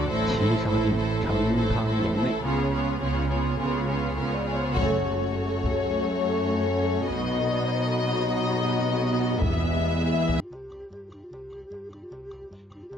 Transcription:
0.09 0.61 A1 soft
0.09 0.61 A2 soft
0.09 0.38 A3 soft
0.09 0.38 E4 soft
0.09 0.38 A4 soft
0.09 0.38 C5 soft
0.39 0.67 A3 soft
0.39 0.67 E4 soft
0.39 0.67 A4 soft
0.39 0.68 C5 soft
0.68 1.19 A1 soft
0.68 1.20 A2 soft
0.68 0.96 A3 soft
0.68 0.96 E4 soft
0.68 0.96 A4 soft
0.68 0.96 C5 soft
0.97 1.26 A3 soft
0.97 1.26 E4 soft
0.97 1.26 A4 soft
0.97 1.26 C5 soft
1.26 1.78 A1 soft
1.26 1.78 A2 soft
1.26 1.56 A3 soft
1.26 1.55 E4 soft
1.26 1.56 A4 soft
1.26 1.56 C5 soft
1.57 1.85 A3 soft
1.57 1.85 E4 soft
1.57 1.85 A4 soft
1.57 1.85 C5 soft
1.84 2.36 A1 soft
1.84 2.36 A2 soft
1.84 2.13 A3 soft
1.84 2.13 E4 soft
1.84 2.14 A4 soft
1.84 2.14 C5 soft
2.14 2.43 A3 soft
2.14 2.43 E4 soft
2.14 2.44 A4 soft
2.14 2.44 C5 soft
2.43 2.94 C#2 soft
2.43 2.94 C#3 soft
2.43 2.72 B3 soft
2.43 2.72 F4 soft
2.43 2.73 G#4 soft
2.43 2.73 C#5 soft
2.73 3.01 B3 soft
2.73 3.01 F4 soft
2.73 3.00 G#4 soft
2.73 3.01 C#5 soft
3.01 3.53 C#2 soft
3.01 3.53 C#3 soft
3.01 3.31 B3 soft
3.01 3.30 F4 soft
3.01 3.29 G#4 soft
3.01 3.29 C#5 soft
3.30 3.60 B3 soft
3.30 3.60 F4 soft
3.30 3.59 G#4 soft
3.30 3.59 C#5 soft
3.59 4.11 C#2 soft
3.59 4.11 C#3 soft
3.59 3.89 B3 soft
3.59 3.89 F4 soft
3.59 3.88 G#4 soft
3.59 3.87 C#5 soft
3.88 4.18 B3 soft
3.88 4.18 F4 soft
3.88 4.16 G#4 soft
3.88 4.16 C#5 soft
4.17 4.69 C#2 soft
4.17 4.69 C#3 soft
4.17 4.47 B3 soft
4.17 4.47 F4 soft
4.17 4.44 G#4 soft
4.17 4.44 C#5 soft
4.45 4.75 G#4 soft
4.45 4.75 C#5 soft
4.49 4.77 B3 soft
4.49 4.77 F4 soft
4.74 5.31 F#1 medium
4.74 7.05 F#2 soft
4.74 7.05 A3 soft
4.74 7.06 A3 medium
4.74 7.05 C#4 soft
4.74 9.37 F#4 soft
4.74 7.05 C#5 soft
4.74 taiko soft
5.64 taiko soft
7.08 7.63 B1 soft
7.08 9.38 B2 soft
7.08 9.39 F#3 soft
7.08 10.40 B3 soft
7.08 9.39 D#4 soft
7.08 9.38 D#5 soft
9.42 9.96 E1 soft
9.42 10.40 E2 soft
9.42 10.40 G#3 soft
9.42 10.40 E4 soft
9.42 10.40 G#4 soft
9.42 10.40 E5 soft
9.42 taiko soft
10.29 taiko soft

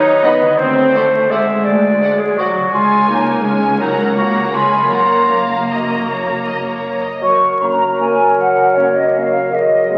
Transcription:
0.00 0.51 D#3 medium
0.00 0.22 D#4 medium
0.00 0.53 D#4 soft
0.00 0.48 F#4 soft
0.00 0.58 B4 soft
0.00 0.23 C#5 medium
0.23 0.59 B3 medium
0.23 0.59 D#5 medium
0.23 0.32 D#5 soft
0.23 0.32 F#5 soft
0.23 0.33 B5 soft
0.41 2.66 D3 soft
0.45 2.68 C4 soft
0.50 2.71 F#4 soft
0.54 0.87 D2 medium
0.54 0.88 D2 medium
0.54 1.32 C5 medium
0.54 2.73 D5 soft
0.59 0.94 C4 medium
0.94 1.32 A3 medium
0.94 1.03 C5 soft
0.94 1.03 D5 soft
0.94 1.03 F#5 soft
1.30 2.39 G#3 soft
1.30 1.40 C5 soft
1.30 1.40 D5 soft
1.30 1.66 E5 medium
1.30 1.40 F#5 soft
1.65 1.96 D2 medium
1.65 2.21 D5 medium
2.02 2.10 C5 soft
2.02 2.11 D5 soft
2.02 2.11 F#5 soft
2.20 2.40 G#4 medium
2.38 2.74 F#3 soft
2.38 2.75 F#4 medium
2.38 2.47 C5 soft
2.38 2.47 D5 soft
2.38 2.48 F#5 soft
2.56 3.62 C#3 soft
2.60 3.67 C#4 soft
2.65 3.78 G#4 soft
2.69 3.76 C#5 soft
2.73 4.88 C#2 medium
2.73 3.08 G#3 medium
2.73 3.08 F4 medium
2.73 3.42 C#5 soft
2.73 3.43 G#5 soft
3.09 3.46 A#3 soft
3.09 3.48 D#4 medium
3.46 3.82 G#3 soft
3.46 3.80 C#4 medium
3.46 3.81 C#5 soft
3.46 3.81 G#5 soft
3.64 4.35 C#3 soft
3.68 4.40 C#4 soft
3.72 4.52 A#4 soft
3.77 4.49 C#5 soft
3.81 4.17 F#3 soft
3.81 3.89 D#4 medium
3.81 4.17 C#5 soft
3.81 4.17 F#5 soft
3.81 4.16 A#5 soft
3.99 4.17 C#4 soft
4.17 4.55 A#3 soft
4.17 4.57 F#4 medium
4.17 4.54 C#5 soft
4.17 4.55 F#5 soft
4.17 4.54 A#5 soft
4.37 4.84 C#3 soft
4.41 4.77 C#4 soft
4.46 4.89 B4 soft
4.50 4.87 C#5 soft
4.55 4.92 G#3 soft
4.55 4.92 F4 medium
4.55 4.91 C#5 soft
4.55 4.92 G#5 soft
4.55 4.92 B5 soft
4.74 7.15 F#2 soft
4.79 7.59 C#4 soft
4.83 7.79 A#4 soft
4.88 7.99 C#5 soft
4.92 7.04 F#1 soft
4.92 7.04 F#2 soft
4.92 7.00 A#3 soft
4.92 5.42 F4 medium
4.92 5.26 C#5 soft
4.92 5.26 F#5 soft
4.92 5.70 A#5 soft
5.32 5.68 F5 medium
5.71 6.81 F#4 soft
5.71 6.08 D#5 soft
5.71 7.01 A#5 soft
6.09 6.46 C#5 soft
6.46 6.65 D#5 soft
6.66 7.03 C#5 soft
7.03 7.22 D#5 soft
7.21 8.36 F#2 soft
7.21 9.48 F#3 soft
7.21 9.47 A#4 soft
7.21 7.58 C#6 medium
7.41 8.54 C#3 soft
7.60 7.76 A#3 soft
7.60 8.73 C#4 soft
7.60 7.76 C#4 soft
7.60 8.00 A#5 medium
7.80 8.18 A#4 soft
7.99 8.13 A#3 soft
7.99 8.13 C#4 soft
7.99 9.13 C#5 soft
7.99 8.37 G#5 medium
8.19 8.93 A#4 soft
8.37 9.50 F#2 soft
8.37 8.75 F#5 medium
8.56 9.53 C#3 soft
8.74 8.91 A#3 soft
8.74 9.53 C#4 soft
8.74 8.90 C#4 soft
8.74 8.95 C#5 medium
8.94 9.32 A#4 soft
8.94 9.15 D#5 medium
9.14 9.29 A#3 soft
9.14 9.29 C#4 soft
9.14 9.53 C#5 soft
9.14 9.52 F5 medium
9.33 9.53 A#4 soft
9.51 9.98 F#2 soft
9.51 9.98 F#3 medium
9.51 9.98 G#4 soft
9.51 9.98 D#5 medium
9.70 9.98 F#3 soft
9.90 9.98 G#3 soft
9.90 9.98 B3 soft

